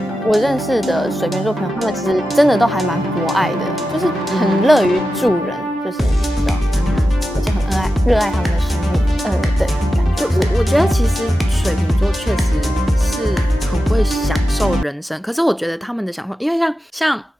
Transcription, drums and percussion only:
0.09 mid tom
0.34 open hi-hat, mid tom
0.58 mid tom
0.83 open hi-hat, mid tom
1.08 mid tom
1.32 open hi-hat, mid tom
1.57 mid tom
1.81 open hi-hat, mid tom
2.06 mid tom
2.19 mid tom
2.31 open hi-hat, mid tom
2.43 mid tom
2.55 mid tom
2.68 mid tom
2.80 open hi-hat, mid tom
2.92 mid tom
3.04 mid tom
3.17 mid tom
3.29 open hi-hat, mid tom
3.42 mid tom
3.53 mid tom
3.66 mid tom
3.78 open hi-hat, mid tom
3.91 mid tom
4.03 mid tom
4.09 mid tom
4.15 mid tom
4.21 mid tom
4.27 open hi-hat, mid tom
4.34 mid tom
4.40 mid tom
4.46 mid tom
4.52 mid tom
4.58 mid tom
4.65 mid tom
4.71 mid tom
4.77 open hi-hat, mid tom
4.83 mid tom
4.89 mid tom
4.95 mid tom
5.99 kick, crash, shaker
6.24 open hi-hat, shaker
6.37 shaker
6.49 finger snap, kick, shaker
6.62 shaker
6.73 open hi-hat, shaker
6.86 shaker
6.98 kick, shaker
7.10 shaker
7.22 open hi-hat, shaker
7.35 shaker
7.47 finger snap, kick, shaker
7.60 shaker
7.72 open hi-hat, shaker
7.83 shaker
7.96 kick, shaker
8.21 open hi-hat, shaker
8.33 shaker
8.45 finger snap, kick, shaker
8.58 shaker
8.70 open hi-hat, shaker
8.83 shaker
8.95 kick, shaker
9.08 shaker
9.19 open hi-hat, shaker
9.31 shaker
9.44 finger snap, kick, shaker
9.57 shaker
9.68 open hi-hat, shaker
9.81 shaker
9.93 kick, shaker
10.17 open hi-hat, shaker
10.31 shaker
10.42 finger snap, kick, shaker
10.55 shaker
10.67 open hi-hat, shaker
10.79 shaker
10.91 kick, shaker
11.04 shaker
11.16 open hi-hat, shaker
11.28 shaker
11.40 finger snap, kick, shaker
11.53 shaker
11.65 open hi-hat, shaker
11.78 shaker
11.90 kick, shaker
12.14 open hi-hat, shaker
12.26 shaker
12.39 finger snap, kick, shaker
12.52 shaker
12.63 open hi-hat, shaker
12.76 shaker
12.88 kick, shaker
13.01 shaker
13.12 open hi-hat, shaker
13.25 shaker
13.37 finger snap, kick, shaker
13.50 shaker
13.61 open hi-hat, shaker
13.74 shaker
13.86 kick, shaker
14.11 open hi-hat, shaker
14.24 shaker
14.35 finger snap, kick, shaker
14.48 shaker
14.60 open hi-hat, shaker
14.73 shaker

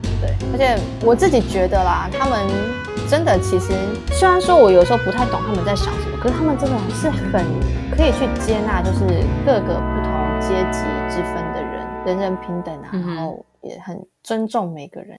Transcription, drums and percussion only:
0.03 kick, snare, hi-hat pedal, ride
0.28 ride
0.40 kick, ride
0.77 kick, snare, hi-hat pedal, ride
1.01 ride
1.26 snare
1.39 snare
1.50 snare, hi-hat pedal
1.74 kick, crash
1.87 kick
2.12 ride
2.24 kick, snare, hi-hat pedal, ride
2.49 snare, ride
2.84 ride
2.97 kick, snare, hi-hat pedal, ride
3.34 kick, ride
3.70 kick, snare, hi-hat pedal, ride
3.95 ride
4.07 kick, ride
4.44 kick, snare, hi-hat pedal, ride
4.68 ride
4.81 kick, ride
5.18 kick, snare, hi-hat pedal, ride
5.54 kick, ride
5.78 kick, crash
5.91 hi-hat pedal
6.28 kick, ride
6.64 snare, hi-hat pedal
6.76 snare
6.88 snare
7.01 high tom
7.13 high tom
7.25 high tom
7.37 snare, hi-hat pedal
7.62 kick, crash
7.74 kick
7.98 kick, crash
8.12 hi-hat pedal
8.36 ride
8.48 kick, snare, ride
8.72 kick
8.84 hi-hat pedal, mid tom
8.96 mid tom
9.08 mid tom
9.21 kick, crash
9.46 cymbal swell

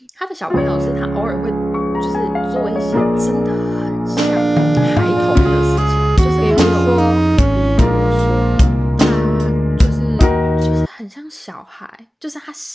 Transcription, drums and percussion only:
4.17 snare
4.56 high tom
4.77 mid tom
4.97 mid tom
5.37 kick, crash
5.77 closed hi-hat
6.18 kick, closed hi-hat
6.58 snare, closed hi-hat
6.98 closed hi-hat
7.38 kick, closed hi-hat
7.79 kick, closed hi-hat
8.19 closed hi-hat
8.59 kick, closed hi-hat
8.99 snare, closed hi-hat
9.40 closed hi-hat
9.80 kick, closed hi-hat
10.21 kick, closed hi-hat
10.61 closed hi-hat

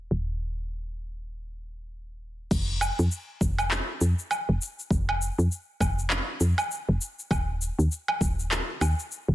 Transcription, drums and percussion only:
2.51 kick, crash, shaker
2.81 low woodblock, shaker
2.99 shaker
3.12 shaker
3.41 kick, shaker
3.58 low woodblock, shaker
3.71 clap, shaker
4.01 shaker
4.19 shaker
4.31 low woodblock, shaker
4.62 shaker
4.79 shaker
4.91 kick, shaker
5.09 low woodblock
5.22 shaker
5.39 shaker
5.52 shaker
5.81 kick, low woodblock, shaker
5.99 shaker
6.10 clap, shaker
6.41 shaker
6.58 low woodblock, shaker
6.71 shaker
7.01 shaker
7.19 shaker
7.31 kick, low woodblock, shaker
7.62 shaker
7.80 shaker
7.92 shaker
8.08 low woodblock
8.21 kick, shaker
8.39 shaker
8.51 clap, shaker
8.81 low woodblock, shaker
8.99 shaker
9.12 shaker

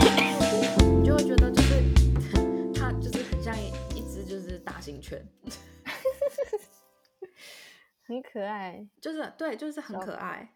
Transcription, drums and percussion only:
0.01 snare, closed hi-hat, tambourine, high conga
0.40 snare, open hi-hat, tambourine, high conga
0.62 snare
0.79 kick, closed hi-hat, tambourine, muted conga
1.18 closed hi-hat, muted conga
1.38 kick
1.57 snare, closed hi-hat, tambourine, high conga
1.96 kick, closed hi-hat, tambourine
2.16 low conga
2.35 kick, closed hi-hat, tambourine, muted conga
2.74 closed hi-hat, tambourine
3.13 snare, closed hi-hat, tambourine, high conga
3.32 kick
3.52 snare, open hi-hat, tambourine, high conga
3.73 snare
3.90 kick, closed hi-hat, tambourine, muted conga
4.30 closed hi-hat, tambourine, muted conga
4.50 kick
4.69 snare, closed hi-hat, tambourine, high conga
5.08 kick, closed hi-hat, tambourine
5.47 kick, closed hi-hat, tambourine, muted conga, low conga
5.86 closed hi-hat, tambourine, muted conga, low conga
6.24 snare, closed hi-hat, tambourine, high conga
6.44 kick
6.64 open hi-hat, tambourine, high conga

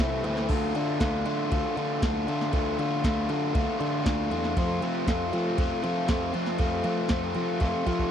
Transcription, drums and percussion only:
0.24 snare, ride
0.37 snare
0.49 kick, crash
0.75 ride
1.00 kick, snare, ride
1.26 ride
1.52 kick, ride
1.77 ride
2.02 kick, snare, ride
2.28 snare, ride
2.41 snare
2.53 kick, ride
2.79 ride
3.04 kick, snare, ride
3.29 ride
3.55 kick, ride
3.81 ride
4.06 kick, snare, ride
4.31 ride
4.44 snare
4.56 kick, ride
4.82 ride
5.07 kick, snare, ride
5.33 ride
5.58 kick, ride
5.84 ride
6.08 kick, snare, ride
6.34 ride
6.47 snare
6.58 kick, ride
6.84 ride
7.09 kick, snare, ride
7.35 ride
7.60 kick, ride
7.86 kick, ride
7.99 kick

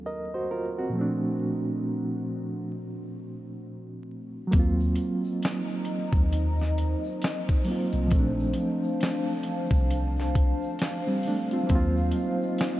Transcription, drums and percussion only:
4.52 kick, closed hi-hat, shaker
4.80 shaker
4.95 closed hi-hat, shaker
5.24 shaker
5.42 snare, closed hi-hat, shaker
5.68 shaker
5.85 closed hi-hat
6.13 kick, shaker
6.31 closed hi-hat, shaker
6.59 snare, shaker
6.78 closed hi-hat, shaker
7.04 shaker
7.22 snare, closed hi-hat, shaker
7.49 kick, shaker
7.65 open hi-hat, shaker
7.93 closed hi-hat, shaker
8.11 kick, closed hi-hat, shaker
8.40 shaker
8.53 closed hi-hat, shaker
8.83 shaker
9.01 snare, closed hi-hat, shaker
9.27 shaker
9.43 closed hi-hat
9.71 kick, shaker
9.90 closed hi-hat, shaker
10.18 snare, shaker
10.35 kick, closed hi-hat, shaker
10.62 shaker
10.79 snare, closed hi-hat, shaker
11.07 shaker
11.23 open hi-hat, shaker
11.51 closed hi-hat, shaker
11.69 kick, closed hi-hat, shaker
11.97 shaker
12.11 closed hi-hat, shaker
12.42 shaker
12.58 snare, closed hi-hat, shaker

